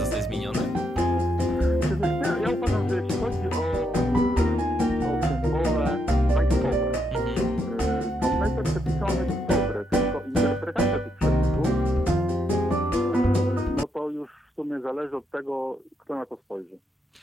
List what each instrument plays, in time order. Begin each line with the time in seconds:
Already playing: upright bass A#1, grand piano D5
0.10 grand piano D#5, muted nylon-string guitar stroke, high bongo, high conga, maracas
0.32 nylon-string guitar A#3 C4 G4, high bongo, high conga, maracas
0.53 nylon-string guitar C3 D#3 A#3 C4 G4, high bongo, low bongo, high conga, maracas
0.75 nylon-string guitar A#3 C4 G4, grand piano G5, high bongo, high conga, maracas
0.96 upright bass F2, nylon-string guitar C3 F3 G#3 C4 F4, grand piano G#5, high bongo, high conga, maracas
1.18 nylon-string guitar G#3 C4 F4, high bongo, high conga, maracas
1.38 nylon-string guitar C3 F3 G#3 C4 F4, high bongo, high conga, maracas
1.50 upright bass F2
1.60 upright bass D2, high bongo, maracas
1.81 muted nylon-string guitar stroke, high bongo, high conga, low conga, maracas
2.03 nylon-string guitar G#3 C4 F4, grand piano F5, high bongo, high conga, low conga, maracas
2.24 nylon-string guitar C3 F3 G#3 C4 F4, grand piano G5, high bongo, low bongo, high conga, maracas
2.45 nylon-string guitar G#3 C4 F4, high conga, maracas
2.66 upright bass G2, nylon-string guitar B2 D3 G3 B3 G4, high bongo, high conga, maracas
2.88 nylon-string guitar G3 B3 G4, high conga, maracas
3.09 nylon-string guitar B2 D3 G3 B3 G4, high bongo, high conga, maracas
3.20 upright bass G2
3.30 upright bass F2, high bongo, maracas
3.51 grand piano B5, muted nylon-string guitar stroke, high bongo, high conga, maracas
3.72 upright bass G1, nylon-string guitar G3 B3 G4, grand piano D5, high bongo, high conga, maracas
3.94 upright bass B1, nylon-string guitar B2 D3 G3 B3 G4, grand piano G5, high bongo, low bongo, high conga, maracas
4.15 upright bass D2, nylon-string guitar G3 B3 G4, grand piano B5, high bongo, high conga, maracas
4.36 upright bass D#2, nylon-string guitar D#3 A#3 D#4 F4 A#4, grand piano A#5, high bongo, high conga, maracas
4.58 nylon-string guitar D#4 F4 A#4, grand piano G#5, high bongo, high conga, maracas
4.79 nylon-string guitar D#3 A#3 D#4 F4 A#4, grand piano G5, high bongo, high conga, maracas
4.89 upright bass D#2
5.00 upright bass C2, grand piano F#5, high bongo, maracas
5.22 grand piano F5, muted nylon-string guitar stroke, high bongo, high conga, low conga, maracas
5.43 nylon-string guitar D#4 F4 A#4, grand piano A#4, high bongo, high conga, low conga, maracas
5.64 nylon-string guitar D#3 A#3 D#4 F4 A#4, grand piano D#5, high bongo, low bongo, high conga, maracas
5.85 nylon-string guitar D#4 F4 A#4, grand piano G5, high conga, maracas
6.07 upright bass C2, nylon-string guitar C3 D#3 A#3 C4 G4, grand piano F5, high bongo, high conga, maracas
6.29 nylon-string guitar A#3 C4 G4, grand piano D5, high conga, maracas
6.50 nylon-string guitar C3 D#3 A#3 C4 G4, grand piano A#4, high bongo, high conga, maracas
6.61 upright bass C2
6.72 upright bass A#1, grand piano D5, high bongo, maracas
6.93 grand piano D#5, muted nylon-string guitar stroke, high bongo, high conga, maracas
7.15 nylon-string guitar A#3 C4 G4, grand piano A#4, high bongo, high conga, maracas
7.37 nylon-string guitar C3 D#3 A#3 C4 G4, high bongo, low bongo, high conga, maracas
7.58 nylon-string guitar A#3 C4 G4, high bongo, high conga, maracas
7.79 upright bass D2, nylon-string guitar D3 A3 C4 F#4, grand piano F#5, high bongo, high conga, maracas
8.00 nylon-string guitar A3 C4 F#4, high bongo, high conga, maracas
8.22 nylon-string guitar D3 A3 C4 F#4, grand piano A5, high bongo, high conga, maracas
8.32 upright bass D2
8.43 upright bass C2, high bongo, maracas
8.65 muted nylon-string guitar stroke, high bongo, high conga, low conga, maracas
8.86 nylon-string guitar A3 C4 F#4, high bongo, high conga, low conga, maracas
9.07 nylon-string guitar D3 A3 C4 F#4, high bongo, low bongo, high conga, maracas
9.28 nylon-string guitar A3 C4 F#4, high conga, maracas
9.49 upright bass G1, nylon-string guitar G3 B3 D4, grand piano B4 D5 G5, high bongo, high conga, maracas
9.92 upright bass G1, nylon-string guitar G3 B3 D4, grand piano B4 D5 G5, high bongo, high conga, maracas
10.35 upright bass G1, nylon-string guitar G3 B3 D4, grand piano B4 D5 G5, high bongo, high conga, maracas
10.78 upright bass G1, nylon-string guitar G3 B3 D4, grand piano B4 D5 G5, high bongo, high conga, maracas
11.21 upright bass C2, nylon-string guitar C3 D#3 A#3 C4 G4, grand piano D#3 D#4 D#5, high bongo, high conga, maracas
11.43 nylon-string guitar A#3 C4 G4, high bongo, high conga, maracas
11.54 upright bass C2
11.64 nylon-string guitar C3 D#3 A#3 C4 G4, grand piano G3 G4 G5, high bongo, high conga, maracas
11.85 high bongo, high conga, maracas
11.96 upright bass D#2
12.06 upright bass F2, grand piano F3 F4 F5, muted nylon-string guitar stroke, high bongo, high conga, low conga, maracas
12.28 nylon-string guitar G#3 C4 G4, high bongo, high conga, maracas
12.49 nylon-string guitar C3 F3 G#3 C4 G4, grand piano G#3 G#4 G#5, high bongo, low bongo, high conga, maracas
12.70 nylon-string guitar G#3 C4 G4, grand piano D4 D5 D6, high conga, maracas
12.92 upright bass G2, nylon-string guitar G3 B3 F4, high bongo, high conga, maracas
13.13 grand piano B3 B4 B5, nylon-string guitar B3 F4, high bongo, high conga, maracas
13.24 upright bass G2
13.33 nylon-string guitar G3 B3 F4, high bongo, high conga, maracas
13.56 grand piano D#4 D#5 D#6, high bongo, high conga, maracas
13.66 upright bass G3
13.77 upright bass C2, muted nylon-string guitar stroke, high bongo, high conga, maracas